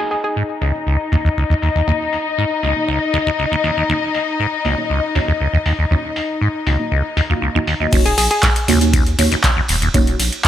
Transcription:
Already playing: D#4 D#5
0.11 G#4, open hi-hat
0.24 G#4
0.36 G#2
0.62 C#2 A#3 D#4 F#4 C#5, open hi-hat
0.75 A#3 D#4 F#4 C#5
0.87 C#2
1.12 D#2 A#3 D#4 F#4 C#5, open hi-hat
1.25 D#2
1.37 C#2
1.50 D#2
1.62 D#2, open hi-hat
1.75 D#2
1.88 D#2 A#3 D#4 F#4 C#5
2.13 open hi-hat
2.38 G#2
2.63 C#2 A#3 D#4 F#4 D#5, open hi-hat
2.76 A#3 D#4 F#4
2.88 C#2
3.14 D#2, open hi-hat
3.27 D#2
3.39 C#2
3.52 D#2
3.64 D#2 A#3 D#4 F#4 C#5, open hi-hat
3.77 D#2
3.89 D#2 A#3 D#4 F#4 C#5
4.14 open hi-hat
4.40 G#2
4.65 C#2 A#3 D#4 F#4 C#5, open hi-hat
4.78 A#3 D#4 F#4 C#5
4.90 C#2
5.15 D#2 A#3 D#4 F#4 C#5, open hi-hat
5.28 D#2
5.41 C#2
5.53 D#2
5.66 D#2, open hi-hat
5.79 D#2
5.91 D#2 A#3 D#4 F#4 C#5
6.16 open hi-hat
6.41 G#2
6.67 C#2 A#3 D#4 F#4 D#5, open hi-hat
6.80 A#3 D#4 F#4 D#5
6.92 C#2
7.17 D#2, open hi-hat
7.30 D#2 A#3 D#4 F#4 F5
7.42 C#2
7.55 D#2 A#3 D#4 F#4 D#5
7.67 D#2, open hi-hat
7.80 D#2 A#3 D#4 F#4 D#5
7.93 D#1 D#2 A#3 D#4 F#4 C#5, kick, closed hi-hat, crash, ride, tambourine
8.05 G#4, closed hi-hat
8.18 A#1 G#4, open hi-hat, ride, tambourine
8.31 G#4, closed hi-hat
8.43 G#2, kick, snare, clap, closed hi-hat, tambourine
8.56 closed hi-hat
8.68 C#2 D#2 A#3 D#4 F#4 C#5, open hi-hat, ride, tambourine
8.81 A#3 D#4 F#4 C#5, closed hi-hat
8.93 C#2, kick, closed hi-hat, ride, tambourine
9.06 closed hi-hat
9.19 D#2 A#3 D#4 F#4 C#5, open hi-hat, ride, tambourine
9.31 D#2, snare, closed hi-hat
9.44 C#2, kick, snare, clap, closed hi-hat, ride, tambourine
9.57 D#2
9.68 D#1 D#2, open hi-hat, ride, tambourine
9.82 D#2, closed hi-hat
9.94 D#1 D#2 A#3 D#4 F#4 C#5, kick, closed hi-hat, ride, tambourine
10.07 closed hi-hat
10.19 A#1, open hi-hat, ride, tambourine
10.32 closed hi-hat
10.44 G#2, kick, clap, closed hi-hat, ride, tambourine

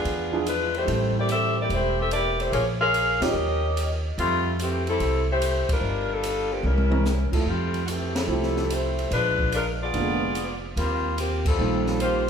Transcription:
Already playing: B3 D4 F4 G#4
0.05 E2, kick, ride
0.32 F3 D4 E4 G#4
0.46 G#3 D4 F4 B4, hi-hat pedal, ride
0.74 A3 E4 G4 C5, ride
0.85 A1 G3 C4 E4 A4, kick, ride
1.18 A#3 E4 G4 D5
1.29 C4 G4 A4 E5, hi-hat pedal, ride
1.60 A#3 E4 G4 D5
1.69 E1, kick, ride
1.74 A3 E4 G4 C5
2.00 C4 G4 A4 E5
2.11 A#3 E4 G4 D5, hi-hat pedal, ride
2.40 A3 E4 G4 C5, ride
2.52 A#1 A#3 F4 G#4 C#5, kick, ride
2.81 C#4 G#4 A#4 F5
2.94 hi-hat pedal, ride
3.20 D2 F3 C#4 D#4 G4 A#4 D#5, snare, ride
3.34 D#2
3.77 hi-hat pedal, ride
4.18 F2 G3 A3 C4 F4, kick, ride
4.59 E3 A3 C4 G4, hi-hat pedal, ride
4.87 G3 C4 E4 A4, ride
5.00 C2, kick, ride
5.31 A3 E4 G4 C5
5.42 hi-hat pedal, ride
5.69 G3 D4 F4 A#4, muted upright bass stroke, kick, ride
5.81 G1
6.13 G3 D4 F4 A4
6.23 hi-hat pedal, ride
6.51 F3 A#3 D4 G4
6.63 C2 G3 C#4 E4 A#4, high tom
6.78 high tom
6.90 E3 C4 C#4 A#4, high tom
7.05 snare, hi-hat pedal
7.32 F3 A3 E4 A4, muted upright bass stroke, kick, crash
7.44 F2 G3 A3 C4 E4 F4, kick
7.74 ride
7.86 F#4, hi-hat pedal, ride
7.90 E3 A3 C4 G4
8.16 G3 C4 E4 A4, snare, ride
8.27 C2 F3 A3 C4 E4 G4
8.43 snare
8.56 snare
8.70 A3 E4 G4 C5, hi-hat pedal, ride
8.99 ride
9.11 A#1 G#3 D4 F4 B4, kick, ride
9.39 kick
9.52 G#3 D4 F4 A#4, hi-hat pedal, ride
9.82 B3 F4 G#4 D5
9.93 F1 D3 G#3 A#3 B3 F4, kick, ride
10.35 hi-hat pedal, ride
10.76 D#2 G3 A#3 C4 F4, kick, ride
11.18 F3 A#3 C4 G4, hi-hat pedal, ride
11.45 G3 C4 F4 A4, kick, crash
11.59 A#1 D#3 G3 A#3 C4 F4
11.86 snare
12.00 A#3 F4 G4 C5, hi-hat pedal, ride

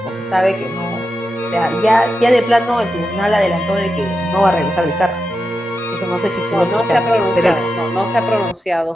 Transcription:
0.06 A#2 A#4 C#5
0.49 G#4 C#6
0.95 A#4
1.38 D#6
2.25 C#6
2.67 F2 C5 D#5 C6
3.10 D#5 F5
3.55 C#5 D#5
3.98 C5 A#5
4.89 A5
5.14 C6
5.32 A#2 A#4 C#5 C#6
5.77 D#6
5.97 C#6
6.18 C6
6.61 A#5
7.44 C6
7.91 C#5 A#5

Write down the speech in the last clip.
porque sabe que no, o sea, ya, ya de plano el tribunal adelantó de que no va a regresar Vizcarra. Eso no sé si tú no, no se ha pronunciado, no, no se ha pronunciado